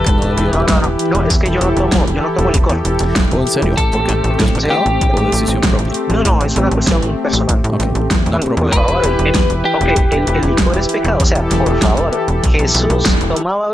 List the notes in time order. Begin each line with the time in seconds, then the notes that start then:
Already playing: E3 E4 G4 A4 B4
0.06 E1, kick, closed hi-hat
0.22 E1, closed hi-hat
0.37 E1, closed hi-hat
0.53 E1, closed hi-hat
0.68 E1, kick, snare, closed hi-hat
0.84 E1, closed hi-hat
0.99 closed hi-hat
1.15 E1, closed hi-hat
1.30 E2 A4, kick, closed hi-hat
1.46 E1, closed hi-hat
1.61 E1, closed hi-hat
1.77 E1, closed hi-hat
1.92 E1, kick, snare, closed hi-hat
2.07 E1, closed hi-hat
2.38 E1, closed hi-hat
2.54 E1, kick, closed hi-hat
2.69 E2, closed hi-hat
2.85 E1, closed hi-hat
3.00 E1, closed hi-hat
3.16 E1, kick, snare, closed hi-hat
3.31 E1, closed hi-hat
3.47 closed hi-hat
3.62 E1, closed hi-hat
3.77 A1 A3 C4 A4, kick, closed hi-hat
3.93 A1, closed hi-hat
4.09 A1, closed hi-hat
4.24 A1, closed hi-hat
4.39 A2, kick, snare, closed hi-hat
4.55 A1, closed hi-hat
4.70 G4
4.86 A1, closed hi-hat
5.01 A1, kick, closed hi-hat
5.17 A1, closed hi-hat
5.32 A1, closed hi-hat
5.48 A1, closed hi-hat
5.63 A1, kick, snare, closed hi-hat
5.79 A1, closed hi-hat
5.94 closed hi-hat
6.10 A1, closed hi-hat
6.25 A2, kick, closed hi-hat
6.41 A1, closed hi-hat
6.56 A1, closed hi-hat
6.71 A1, closed hi-hat
6.87 A1, kick, snare, closed hi-hat
7.02 A1, closed hi-hat
7.33 A1, closed hi-hat
7.49 A1, kick, closed hi-hat
7.64 A2, closed hi-hat
7.80 A1, closed hi-hat
7.95 A1, closed hi-hat
8.11 E2, kick, snare, closed hi-hat
8.26 E2, closed hi-hat
8.42 closed hi-hat
8.57 E2, closed hi-hat
8.72 E1 E3 E4 G4 B4, kick, closed hi-hat
8.88 E1, closed hi-hat
9.04 E1, closed hi-hat
9.19 E1, closed hi-hat
9.34 E2, kick, snare, closed hi-hat
9.50 E1, closed hi-hat
9.65 G4
9.81 E1, closed hi-hat
9.96 E1, kick, closed hi-hat
10.12 E1, closed hi-hat
10.27 E1, closed hi-hat
10.43 E1, closed hi-hat
10.58 E1, kick, snare, closed hi-hat
10.74 E1, closed hi-hat
10.89 closed hi-hat
11.05 E1, closed hi-hat
11.20 E2 A4, kick, closed hi-hat
11.35 E1, closed hi-hat
11.51 E1, snare, closed hi-hat
11.66 E1, closed hi-hat
11.82 E1, kick, snare, closed hi-hat
11.97 E1, closed hi-hat
12.13 closed hi-hat
12.28 E1, closed hi-hat
12.44 B1, kick, closed hi-hat
12.59 B1, closed hi-hat
12.74 B1, closed hi-hat
12.90 B1, closed hi-hat
13.05 E1, kick, snare, closed hi-hat
13.21 E1, closed hi-hat
13.36 closed hi-hat